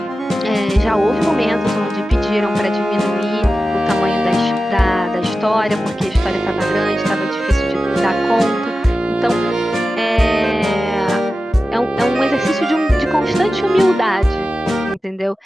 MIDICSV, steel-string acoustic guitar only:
0, 0, Header, 1, 2, 480
1, 0, Start_track
1, 0, Key_signature, -4, "major"
1, 0, Tempo, 451128
1, 803, Time_signature, 3, 2, 24, 8
1, 7994, Tempo, 447094
1, 15967, End_track
2, 0, Start_track
2, 0, Title_t, "Steel-string acoustic guitar"
2, 0, Program_c, 0, 25
2, 319, Note_on_c, 0, 53, 52
2, 325, Note_on_c, 0, 56, 50
2, 327, Note_on_c, 0, 60, 53
2, 546, Note_off_c, 0, 53, 0
2, 546, Note_off_c, 0, 60, 0
2, 547, Note_off_c, 0, 56, 0
2, 1289, Note_on_c, 0, 51, 48
2, 1293, Note_on_c, 0, 56, 40
2, 1296, Note_on_c, 0, 60, 53
2, 1512, Note_off_c, 0, 56, 0
2, 1514, Note_off_c, 0, 51, 0
2, 1516, Note_off_c, 0, 60, 0
2, 1750, Note_on_c, 0, 51, 72
2, 1756, Note_on_c, 0, 56, 55
2, 1767, Note_on_c, 0, 60, 70
2, 1982, Note_off_c, 0, 51, 0
2, 1982, Note_off_c, 0, 56, 0
2, 1984, Note_off_c, 0, 60, 0
2, 2702, Note_on_c, 0, 53, 44
2, 2708, Note_on_c, 0, 56, 44
2, 2709, Note_on_c, 0, 61, 47
2, 2926, Note_off_c, 0, 61, 0
2, 2927, Note_off_c, 0, 53, 0
2, 2928, Note_off_c, 0, 56, 0
2, 3171, Note_on_c, 0, 53, 61
2, 3178, Note_on_c, 0, 56, 54
2, 3185, Note_on_c, 0, 61, 72
2, 3396, Note_off_c, 0, 53, 0
2, 3397, Note_off_c, 0, 56, 0
2, 3398, Note_off_c, 0, 61, 0
2, 4123, Note_on_c, 0, 51, 53
2, 4131, Note_on_c, 0, 58, 53
2, 4135, Note_on_c, 0, 55, 44
2, 4350, Note_off_c, 0, 51, 0
2, 4350, Note_off_c, 0, 55, 0
2, 4352, Note_off_c, 0, 58, 0
2, 4608, Note_on_c, 0, 58, 60
2, 4612, Note_on_c, 0, 51, 69
2, 4612, Note_on_c, 0, 55, 49
2, 4831, Note_off_c, 0, 55, 0
2, 4832, Note_off_c, 0, 58, 0
2, 4833, Note_off_c, 0, 51, 0
2, 5558, Note_on_c, 0, 56, 47
2, 5560, Note_on_c, 0, 51, 50
2, 5570, Note_on_c, 0, 60, 50
2, 5788, Note_off_c, 0, 56, 0
2, 5790, Note_off_c, 0, 51, 0
2, 5792, Note_off_c, 0, 60, 0
2, 6043, Note_on_c, 0, 51, 54
2, 6053, Note_on_c, 0, 56, 44
2, 6060, Note_on_c, 0, 60, 50
2, 6279, Note_off_c, 0, 51, 0
2, 6280, Note_off_c, 0, 56, 0
2, 6280, Note_off_c, 0, 60, 0
2, 7022, Note_on_c, 0, 51, 52
2, 7032, Note_on_c, 0, 56, 35
2, 7037, Note_on_c, 0, 60, 47
2, 7252, Note_off_c, 0, 51, 0
2, 7253, Note_off_c, 0, 56, 0
2, 7254, Note_off_c, 0, 60, 0
2, 7494, Note_on_c, 0, 51, 65
2, 7499, Note_on_c, 0, 56, 47
2, 7508, Note_on_c, 0, 60, 53
2, 7728, Note_off_c, 0, 56, 0
2, 7729, Note_off_c, 0, 51, 0
2, 7730, Note_off_c, 0, 60, 0
2, 8450, Note_on_c, 0, 53, 47
2, 8461, Note_on_c, 0, 56, 41
2, 8465, Note_on_c, 0, 61, 51
2, 8686, Note_off_c, 0, 53, 0
2, 8686, Note_off_c, 0, 61, 0
2, 8688, Note_off_c, 0, 56, 0
2, 8930, Note_on_c, 0, 56, 56
2, 8934, Note_on_c, 0, 53, 61
2, 8940, Note_on_c, 0, 61, 52
2, 9162, Note_off_c, 0, 56, 0
2, 9164, Note_off_c, 0, 53, 0
2, 9165, Note_off_c, 0, 61, 0
2, 9898, Note_on_c, 0, 58, 42
2, 9905, Note_on_c, 0, 53, 56
2, 9908, Note_on_c, 0, 62, 48
2, 10124, Note_off_c, 0, 58, 0
2, 10125, Note_off_c, 0, 62, 0
2, 10126, Note_off_c, 0, 53, 0
2, 10369, Note_on_c, 0, 53, 62
2, 10375, Note_on_c, 0, 58, 51
2, 10379, Note_on_c, 0, 62, 57
2, 10595, Note_off_c, 0, 53, 0
2, 10596, Note_off_c, 0, 62, 0
2, 10597, Note_off_c, 0, 58, 0
2, 11334, Note_on_c, 0, 55, 53
2, 11340, Note_on_c, 0, 58, 45
2, 11349, Note_on_c, 0, 63, 50
2, 11563, Note_off_c, 0, 55, 0
2, 11563, Note_off_c, 0, 58, 0
2, 11565, Note_off_c, 0, 63, 0
2, 11820, Note_on_c, 0, 55, 58
2, 11828, Note_on_c, 0, 58, 44
2, 11831, Note_on_c, 0, 63, 46
2, 12049, Note_off_c, 0, 63, 0
2, 12051, Note_off_c, 0, 55, 0
2, 12051, Note_off_c, 0, 58, 0
2, 12778, Note_on_c, 0, 56, 58
2, 12786, Note_on_c, 0, 61, 46
2, 12788, Note_on_c, 0, 65, 58
2, 13016, Note_off_c, 0, 56, 0
2, 13017, Note_off_c, 0, 65, 0
2, 13018, Note_off_c, 0, 61, 0
2, 13273, Note_on_c, 0, 56, 64
2, 13280, Note_on_c, 0, 61, 52
2, 13287, Note_on_c, 0, 65, 47
2, 13506, Note_off_c, 0, 56, 0
2, 13507, Note_off_c, 0, 61, 0
2, 13508, Note_off_c, 0, 65, 0
2, 14230, Note_on_c, 0, 58, 48
2, 14233, Note_on_c, 0, 62, 47
2, 14243, Note_on_c, 0, 65, 40
2, 14463, Note_off_c, 0, 62, 0
2, 14464, Note_off_c, 0, 58, 0
2, 14465, Note_off_c, 0, 65, 0
2, 14715, Note_on_c, 0, 58, 64
2, 14721, Note_on_c, 0, 62, 48
2, 14725, Note_on_c, 0, 65, 57
2, 14942, Note_off_c, 0, 58, 0
2, 14942, Note_off_c, 0, 65, 0
2, 14943, Note_off_c, 0, 62, 0
2, 15666, Note_on_c, 0, 58, 57
2, 15673, Note_on_c, 0, 67, 51
2, 15674, Note_on_c, 0, 63, 48
2, 15890, Note_off_c, 0, 58, 0
2, 15893, Note_off_c, 0, 63, 0
2, 15893, Note_off_c, 0, 67, 0
2, 15967, End_track
0, 0, End_of_file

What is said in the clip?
é, já houve momentos onde pediram para diminuir o tamanho da, da, da história, porque a história estava grande, estava difícil de dar conta. Então, é, é, um, é um exercício de, de constante humildade, entendeu?